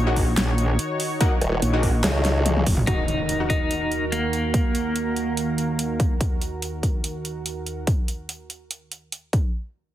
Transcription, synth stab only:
0.07 A#3 D#4 F#4
1.21 A#3 D#4 F#4
1.73 A#3 D#4 F#4
2.87 A#3 D#4 F#4
3.40 A#3 D#4 F#4

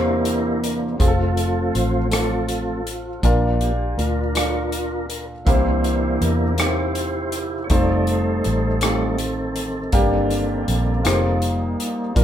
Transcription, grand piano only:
Already playing: C3 A#3 C4 E4 G4 C5
0.99 C4 F4 G#4
1.08 A4
2.11 C4 F4 A4
3.23 A#2 D4 F4 A#4
4.34 D4 F4 A4
5.46 C3 A#3 C4 E4 G4 C5
6.58 A#3 C4 D#4 G4 A#4
6.65 E4
7.70 A3 C4 D#4 F4 C5
8.82 A3 C4 D#4 F4 G4
9.93 G2 A#3 D4 G4
11.03 A#3 D#4 F4 G4 C5
12.15 A#2 D4 F4 A#4

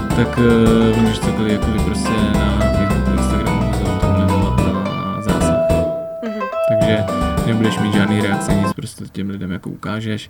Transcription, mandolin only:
Already playing: C5
0.25 D5
0.36 C5
0.66 D5
0.81 A4
1.23 B4
1.50 D5
2.05 C5
2.34 E5
2.49 D5
2.60 E5
2.89 C5
3.17 D5
3.46 F#5
3.61 E5
3.73 F#5
4.03 D#5
4.30 B4
4.58 D5
4.74 C5
4.85 D5
5.41 E5
6.26 E5
6.40 C5
6.52 E5
7.08 D5
7.64 C5
8.07 B4
8.19 B4
8.48 E5
8.64 C5

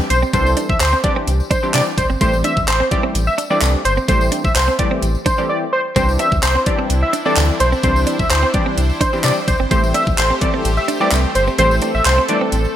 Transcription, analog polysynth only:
0.33 E3 G3 C4 D4 A4
1.03 E3 G3 C4 D4 G4
1.63 E3 G3 C4 D4 G4
2.21 E3 G3 A3 C4 G4
2.91 E3 G3 A3 C4 G4
3.50 E3 G3 A3 C4 D4
4.08 E3 G3 A3 C4 G4
4.79 E3 G3 A3 C4 G4
5.38 E3 G3 A3 C4 G4
5.96 E3 G3 C4 D4 G4
6.66 E3 G3 C4 D4 G4
7.26 E3 G3 C4 D4 A4
7.83 E3 G3 C4 D4 G4
8.54 E3 G3 C4 D4 G4
9.13 E3 G3 C4 D4 G4
9.71 E3 G3 A3 C4 G4
10.41 E3 G3 A3 C4 A4
11.00 E3 G3 A3 C4 G4
11.58 E3 G3 A3 C4 G4
12.29 E3 G3 A3 C4 D4

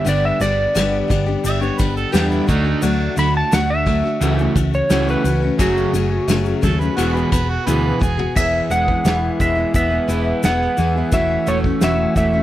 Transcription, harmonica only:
1.46 E5
1.61 C#5
1.78 B4
1.97 A4
2.13 G4
2.29 E4
2.48 D#4
2.83 D4
6.64 A4
6.80 B4
6.96 F#4
7.15 B4
7.32 B4
7.49 F#4
7.66 B4
8.02 G#4

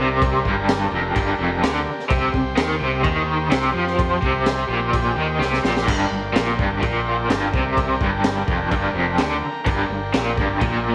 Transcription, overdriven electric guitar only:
Already playing: C3
0.45 G2
0.92 F2
1.15 G2
1.39 F2
1.62 D3
1.87 muted overdriven electric guitar stroke
2.09 C3
2.33 C3
2.57 D#3
2.80 C3
3.03 D#3
3.50 C3
3.73 F3
4.21 C3
4.68 A#2
5.17 D#3
5.40 C3
5.63 A#2
5.87 G2
6.11 G2
6.33 A#2
6.56 G2
6.80 A#2
7.29 G2
7.53 C3
8.01 G2
8.48 F2
8.72 G2
8.95 F2
9.20 D3
9.43 muted overdriven electric guitar stroke
9.66 G2
9.90 G2
10.13 A#2
10.37 G2
10.61 A#2

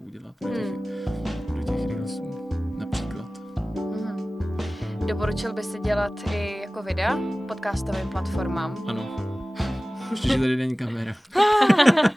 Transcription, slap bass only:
1.06 A1
1.48 D2
1.68 A1
1.90 A2
2.51 E2
2.73 muted slap bass stroke
2.92 A1
3.56 A1
4.40 E2
4.81 A2
5.01 E2
5.23 E1
5.84 B1
6.06 muted slap bass stroke
6.26 E2
6.90 E2
7.73 C2
8.15 E2
8.35 C2
8.56 C3
9.18 G2
9.40 muted slap bass stroke
9.60 C2
10.23 G1

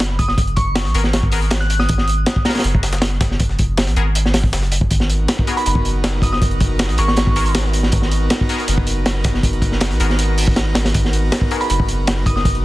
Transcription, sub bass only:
Already playing: F#1
0.85 A#1
0.94 G#1
1.89 G#1
2.64 F#1
3.87 A#1
3.96 G#1
4.53 F#1
4.91 G#1
5.66 F#1
6.89 A#1
6.99 G#1
7.93 G#1
8.68 F#1
9.91 A#1
10.00 G#1
10.95 G#1
11.70 F#1

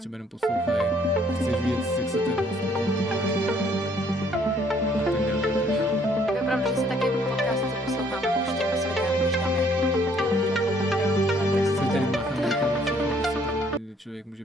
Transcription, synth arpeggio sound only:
0.43 A4
0.56 C4
0.67 C4
0.80 C5
0.92 C4
1.05 C4
1.16 A4
1.29 C4
1.40 C4
1.53 C5
1.65 C4
1.78 C4
2.02 C4
2.14 C4
2.27 C4
2.38 G4
2.51 G3
2.63 G3
2.75 A#4
2.87 G3
3.00 G3
3.11 G4
3.24 G3
3.36 G3
3.48 A#4
3.60 G3
3.73 G3
3.97 G3
4.09 G3
4.22 G3
4.33 F4
4.46 A3
4.57 A3
4.70 A4
4.82 A3
4.95 A3
5.06 F4
5.19 A3
5.31 A3
5.43 A4
5.55 A3
5.68 A3
5.92 A3
6.04 A3
6.17 A3
6.28 G4
6.41 C4
6.53 C4
6.66 A#4
6.77 C4
6.90 C4
7.01 C5
7.14 C4
7.26 C4
7.39 D5
7.50 C4
7.63 C4
7.87 C4
7.99 C4
8.12 C4
8.23 A4
8.36 C4
8.48 C4
8.61 C5
8.72 C4
8.85 C4
8.96 A4
9.09 C4
9.21 C4
9.34 C5
9.45 C4
9.58 C4
9.83 C4
9.94 C4
10.07 C4
10.18 G4
10.31 G3
10.43 G3
10.56 A#4
10.67 G3
10.80 G3
10.92 G4
11.05 G3
11.16 G3
11.29 A#4
11.40 G3
11.53 G3
11.78 G3
11.89 G3
12.02 G3
12.14 D5
12.26 D4
12.38 D4
12.51 F5
12.62 D4
12.75 D4
12.87 D5
13.00 D4
13.11 D4
13.24 F5
13.36 D4
13.49 D4
13.73 D4

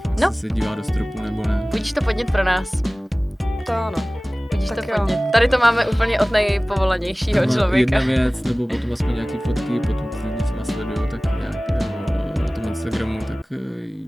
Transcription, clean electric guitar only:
Already playing: G4
0.60 A4
0.89 F#4
1.17 F#4
1.45 E4
1.73 D4
2.01 F#4
2.30 G4
2.58 A4
3.40 G4
3.59 F#4
3.77 A4
3.96 G4
4.14 A4
4.33 B4
4.51 D5
4.89 D5
5.07 E5
5.35 D5
5.63 A4
6.01 B4
6.39 F#4
9.00 D3 A3 D4 F#4 A4
9.27 D4 F#4 A4
9.56 D3 A3 D4 F#4 A4
9.83 D4 F#4 A4
10.11 A3 D4 F#4 A4
10.40 D4 F#4 A4
10.68 D3 A3 D4 F#4 A4
10.96 D4 F#4 A4
11.24 G3 B3 E4 B4 D5
11.52 E4 B4 D5
11.79 G3 B3 E4 B4 D5
12.08 E4 B4 D5
12.36 B3 E4 B4 D5
12.64 E4 B4 D5
12.92 G3 B3 E4 B4 D5
13.20 E4 B4 D5

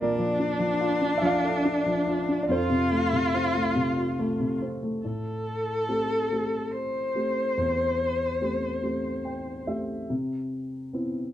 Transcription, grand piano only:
Already playing: A#2
0.00 A#4 D5
0.18 F3
0.40 D4
0.59 F3
0.81 F4
1.02 D4
1.18 E5
1.22 F3 D5 F5
1.44 A4
1.65 D4
1.86 F3
2.07 F4
2.29 D4
2.43 D5
2.49 F2 A4 C5
2.70 C3
2.91 A3
3.13 C3
3.34 C4
3.55 A3
3.76 C3
3.97 F4
4.19 A3
4.40 C3
4.62 C4
4.83 A3
5.04 A2
5.88 A3 C4 G4
6.31 A3 C4 G4
7.15 A3 C4 G4
7.57 E2
8.41 A3 C4 G4
8.82 A3 C4 G4
9.25 G5
9.67 A3 C4 G4 E5
10.10 C3
10.93 B3 C4 E4

